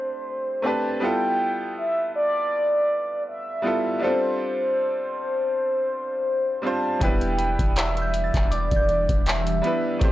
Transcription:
Already playing: grand piano C4 D4 G4 C5, soft synth lead C5
0.62 grand piano A3 C4 D4 G4, soft synth lead A5
0.67 grand piano B4
1.00 grand piano G3 B3 E4 F4, soft synth lead G5
1.05 grand piano A4
1.78 soft synth lead E5
2.16 soft synth lead D5
3.28 soft synth lead E5
3.62 grand piano G3 B3 E4 F4
3.67 grand piano A4
3.99 grand piano G3 B3 D4 F4, soft synth lead C5
4.04 grand piano C4 A4
6.62 grand piano G3 C4 D4 F4, soft synth lead A5
6.67 grand piano C5
6.99 808-style bass E1, ambient pad E3 G3 D4 G4, grand piano F#3 B3 D4 E4, soft synth lead G5, kick, closed hi-hat
7.04 grand piano G3 B4
7.21 closed hi-hat
7.38 synth bell B5, closed hi-hat
7.59 808-style bass E1, kick, closed hi-hat
7.76 soft synth lead E5, synth bell E6, clap, closed hi-hat
7.97 closed hi-hat
8.02 synth bell G6
8.14 closed hi-hat
8.24 synth bell A6
8.34 808-style bass E1, kick, clap, closed hi-hat
8.51 soft synth lead D5, synth bell D6, closed hi-hat
8.71 808-style bass E1, kick, closed hi-hat
8.76 synth bell G6
8.89 closed hi-hat
9.09 808-style bass E1, kick, closed hi-hat
9.26 soft synth lead E5, clap, closed hi-hat
9.47 closed hi-hat
9.62 grand piano G3 B3 D4 E4, synth bell B5, closed hi-hat
9.67 grand piano B4
9.99 808-style bass A1, grand piano A3 C4 D4 G4, soft synth lead C5, kick, closed hi-hat
10.04 grand piano C5

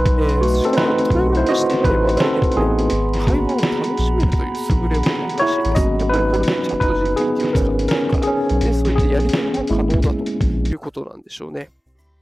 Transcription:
Already playing: sub bass B1, tine electric piano D#4 B4, glass harmonica B4 D#5 F#5 C6
0.05 kick, closed hi-hat
0.29 closed hi-hat
0.41 tine electric piano A3 F#4, closed hi-hat
0.64 tine electric piano C4 A4, closed hi-hat
0.73 tine electric piano A3 B4, closed hi-hat
0.77 tine electric piano C4 D#4, snare
0.98 closed hi-hat
1.10 sub bass B1, kick, closed hi-hat
1.35 tine electric piano E4 C5, closed hi-hat
1.47 tine electric piano F#4 D#5, closed hi-hat
1.70 snare, closed hi-hat
1.84 sub bass A1, tine electric piano D#4 B4, kick, closed hi-hat
2.09 closed hi-hat
2.17 tine electric piano A4, snare, closed hi-hat
2.21 tine electric piano C4
2.42 kick, closed hi-hat
2.52 closed hi-hat
2.56 sub bass A1, tine electric piano A3 B3 C4 D#4 G#4
2.79 closed hi-hat
2.89 sub bass G#1, glass harmonica G#4 F#5 A#5 B5, closed hi-hat
3.14 snare, closed hi-hat
3.27 tine electric piano A#3 B3 F#4, kick, closed hi-hat
3.49 closed hi-hat
3.58 closed hi-hat
3.63 snare
3.84 closed hi-hat
3.97 sub bass A#1, closed hi-hat
4.20 kick, closed hi-hat
4.32 kick, closed hi-hat
4.55 closed hi-hat
4.70 sub bass A#1, kick, closed hi-hat
4.94 closed hi-hat
5.03 snare, closed hi-hat
5.29 closed hi-hat
5.38 tine electric piano E4 C#5, closed hi-hat
5.65 sub bass A1, closed hi-hat
5.75 sub bass G#1, tine electric piano F#3 A#3 B3 C#4 F#4 D#5, kick, closed hi-hat
5.99 closed hi-hat
6.09 tine electric piano D#4 B4
6.14 closed hi-hat
6.34 closed hi-hat
6.43 closed hi-hat
6.48 snare
6.69 sub bass F#1, closed hi-hat
6.80 sub bass F#1, tine electric piano D#4 B4, kick, closed hi-hat
7.05 closed hi-hat
7.16 tine electric piano B3 G#4, closed hi-hat
7.40 snare, closed hi-hat
7.53 sub bass G#1, tine electric piano C#4 A#4, kick, closed hi-hat
7.79 closed hi-hat
7.88 tine electric piano C#4 A#4, snare, closed hi-hat
8.13 kick, closed hi-hat
8.23 tine electric piano G#4, closed hi-hat
8.27 tine electric piano C#4
8.50 sub bass B1, closed hi-hat
8.61 sub bass A#1, closed hi-hat
8.85 snare, closed hi-hat
8.96 tine electric piano B3 G#4, kick, closed hi-hat
9.20 closed hi-hat
9.29 closed hi-hat
9.33 snare
9.54 sub bass G#1, closed hi-hat
9.67 sub bass G#1, tine electric piano G#3 A#3 E4, closed hi-hat
9.90 kick, closed hi-hat
10.02 kick, closed hi-hat
10.26 closed hi-hat
10.41 sub bass A#1, kick, closed hi-hat
10.65 closed hi-hat

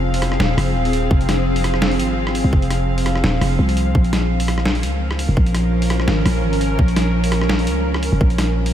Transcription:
Already playing: 808-style bass F1, synth drone F3 C4 G#4 F5
0.14 open hi-hat
0.22 cross-stick, closed hi-hat
0.32 cross-stick
0.40 808-style bass D#1, snare
0.57 808-style bass F1, cross-stick, open hi-hat
0.75 808-style bass D#1
0.85 open hi-hat
0.93 closed hi-hat
1.11 808-style bass F1, kick
1.21 closed hi-hat
1.29 cross-stick, snare, closed hi-hat
1.56 open hi-hat
1.64 cross-stick, closed hi-hat
1.74 cross-stick
1.82 snare
1.91 open hi-hat
1.99 808-style bass G#1, closed hi-hat
2.27 cross-stick
2.35 open hi-hat
2.44 808-style bass C2
2.53 808-style bass F1, kick
2.62 closed hi-hat
2.70 cross-stick, closed hi-hat
2.98 open hi-hat
3.06 cross-stick, closed hi-hat
3.15 cross-stick
3.24 808-style bass D#1, snare
3.41 808-style bass F1, cross-stick, open hi-hat
3.59 808-style bass C2
3.69 open hi-hat
3.77 closed hi-hat
3.95 808-style bass A#1, synth drone F3, kick
4.04 closed hi-hat
4.13 cross-stick, snare, closed hi-hat
4.17 synth drone A#4
4.37 synth drone C#4, open hi-hat
4.48 cross-stick, closed hi-hat
4.58 cross-stick
4.66 snare
4.75 open hi-hat
4.83 808-style bass C#2, closed hi-hat
5.11 cross-stick
5.19 open hi-hat
5.29 808-style bass F1
5.37 808-style bass A#1, kick
5.46 closed hi-hat
5.55 cross-stick, closed hi-hat
5.82 open hi-hat
5.90 cross-stick, closed hi-hat
6.00 cross-stick
6.08 808-style bass G#1, snare
6.25 808-style bass A#1, cross-stick, open hi-hat
6.43 808-style bass G#1
6.53 open hi-hat
6.61 closed hi-hat
6.79 808-style bass A#1, kick
6.88 closed hi-hat
6.96 cross-stick, snare, closed hi-hat
7.24 open hi-hat
7.32 cross-stick, closed hi-hat
7.42 cross-stick
7.49 snare
7.59 open hi-hat
7.67 808-style bass C#2, closed hi-hat
7.94 cross-stick
8.03 open hi-hat
8.12 808-style bass F1
8.21 808-style bass A#1, kick
8.30 closed hi-hat
8.38 cross-stick, snare, closed hi-hat
8.66 open hi-hat

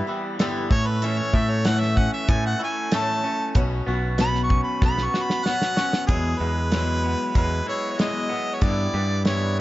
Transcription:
Already playing: clean electric guitar E3 G3 B3, reed electric piano G4 B4 E5
0.07 steel-string acoustic guitar E3 G3 B3 E4
0.39 steel-string acoustic guitar G2 D3 E3 G3 B3 E4, reed electric piano G4 B4 D5, snare, closed hi-hat
0.69 picked electric bass A2, clean electric guitar A2, steel-string acoustic guitar A3 C#4 A4, reed electric piano A4 E5, harmonica C#5, kick
0.86 harmonica B4
1.02 steel-string acoustic guitar A2 E3 A3 C#4 A4, harmonica E5, closed hi-hat
1.19 harmonica C#5
1.33 picked electric bass A2, steel-string acoustic guitar A3 C#4 A4, harmonica E5, kick
1.50 harmonica C#5
1.65 steel-string acoustic guitar A2 E3 A3 C#4 A4, reed electric piano A4 C#5 E5, harmonica F#5, snare, closed hi-hat
1.80 harmonica E5, snare
1.97 clean electric guitar C#4, harmonica F#5, kick
2.13 harmonica E5
2.29 picked electric bass A2, steel-string acoustic guitar E3 A3 C#4 A4, reed electric piano A4 C#5 E5, harmonica G#5, kick, closed hi-hat
2.46 harmonica F#5
2.59 steel-string acoustic guitar A3 C#4 A4, clean electric guitar E4
2.64 harmonica G#5
2.91 steel-string acoustic guitar A2 E3 A3 C#4 A4, reed electric piano A4 C#5 E5, harmonica A5, snare, closed hi-hat
3.24 steel-string acoustic guitar A3 C#4 A4
3.55 picked electric bass B1, steel-string acoustic guitar B2 F#3 B3 C#4 F#4, reed electric piano B4 C#5 F#5, kick, closed hi-hat
3.87 picked electric bass B1, steel-string acoustic guitar B3 C#4 F#4
4.18 steel-string acoustic guitar B2 F#3 B3 C#4 F#4, reed electric piano B4 C#5 F#5, harmonica B5, snare, closed hi-hat
4.35 snare
4.43 harmonica C#6
4.49 clean electric guitar C#4, kick
4.63 harmonica B5
4.82 picked electric bass B1, steel-string acoustic guitar F#3 B3 C#4 F#4, reed electric piano B4 C#5 F#5, harmonica B5, kick, snare
4.98 snare
5.05 harmonica C#6
5.14 steel-string acoustic guitar B3 C#4 F#4, snare
5.23 harmonica B5
5.30 snare
5.45 steel-string acoustic guitar B2 F#3 B3 C#4 F#4, reed electric piano B4 C#5 F#5, harmonica F#5, snare
5.62 snare
5.77 steel-string acoustic guitar B3 C#4 F#4, snare
5.93 snare
6.07 picked electric bass E2, steel-string acoustic guitar E2 B2 F#3 G#3 B3 E4, harmonica G#4, kick, closed hi-hat
6.38 picked electric bass E2, steel-string acoustic guitar G#3 B3 E4, harmonica B4
6.43 steel-string acoustic guitar F#3
6.72 steel-string acoustic guitar E2 B2 F#3 G#3 B3 E4, snare, closed hi-hat
7.04 clean electric guitar B3
7.35 picked electric bass E2, steel-string acoustic guitar F#3 G#3 B3 E4, harmonica B4, kick, closed hi-hat
7.66 steel-string acoustic guitar F#3 G#3 B3 E4, harmonica C#5
7.91 harmonica C#5
7.99 steel-string acoustic guitar E2 B2 F#3 G#3 B3 E4, harmonica D#5, snare, closed hi-hat
8.31 steel-string acoustic guitar F#3 G#3 B3 E4
8.54 harmonica C#5
8.61 picked electric bass G2, steel-string acoustic guitar G2 D3 E3 G3 B3 E4, harmonica D5, kick, closed hi-hat
8.94 picked electric bass G2, steel-string acoustic guitar E3 G3 B3 E4
9.25 steel-string acoustic guitar G2 D3 E3 G3 B3 E4, harmonica C#5, snare, closed hi-hat

